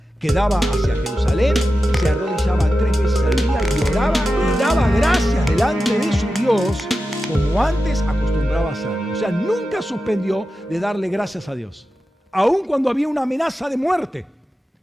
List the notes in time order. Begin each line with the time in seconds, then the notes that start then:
0.29 G#1 G#3 G#4, kick, closed hi-hat
0.39 D#4 G#4
0.51 closed hi-hat
0.62 G#4, snare
0.70 G4 A#4, closed hi-hat
0.84 A#4, kick
1.00 C5
1.06 G#5, closed hi-hat
1.17 C2 G#4
1.28 G#4, kick, closed hi-hat
1.50 G#4
1.56 snare
1.61 G#4, closed hi-hat
1.83 G#4, closed hi-hat
1.94 G4, finger snap, kick
1.97 finger snap
2.00 finger snap
2.03 A#4, finger snap
2.05 finger snap, kick, closed hi-hat
2.08 finger snap
2.11 finger snap
2.14 finger snap
2.27 G#5
2.38 C2 G#4, closed hi-hat
2.49 G#4
2.60 kick, closed hi-hat
2.71 G#4
2.83 G#4
2.94 closed hi-hat
3.05 G#4
3.16 G4, closed hi-hat
3.27 A#4
3.32 finger snap
3.38 snare, closed hi-hat
3.49 G#5
3.60 G#1 G#4, finger snap
3.63 finger snap
3.65 finger snap
3.68 finger snap
3.71 G#4, finger snap, closed hi-hat
3.76 finger snap, closed hi-hat
3.82 F#1 F#3, finger snap, kick, closed hi-hat
3.87 finger snap
3.93 G#4, closed hi-hat
3.97 A#3
4.04 G#3 G#4
4.15 snare
4.26 C4 G#4, closed hi-hat
4.37 F#4
4.48 G#4 A#4, closed hi-hat
4.51 closed hi-hat
4.54 closed hi-hat
4.56 closed hi-hat
4.59 closed hi-hat
4.62 C4, closed hi-hat
4.65 closed hi-hat
4.67 A#1 A#3 G#5, closed hi-hat
4.70 closed hi-hat
4.81 G#4, kick
4.85 kick
4.88 kick
4.92 G#4, kick
4.96 kick
5.00 kick, closed hi-hat
5.14 G#4, snare
5.20 closed hi-hat
5.25 G#4
5.36 G#3
5.47 G#4, finger snap, kick
5.58 C#3, kick, closed hi-hat
5.80 G#3, closed hi-hat
5.86 snare
5.94 D#4
6.02 closed hi-hat
6.13 kick
6.36 F4, finger snap, closed hi-hat
6.58 closed hi-hat
6.61 closed hi-hat
6.65 kick, closed hi-hat
6.69 closed hi-hat
6.72 closed hi-hat
6.76 finger snap, closed hi-hat
6.91 snare
7.13 finger snap, closed hi-hat
7.15 closed hi-hat
7.17 closed hi-hat
7.20 closed hi-hat
7.22 finger snap, closed hi-hat
7.35 G#1 G#3 G#4, kick
7.42 D#4
7.48 A#4
7.55 C5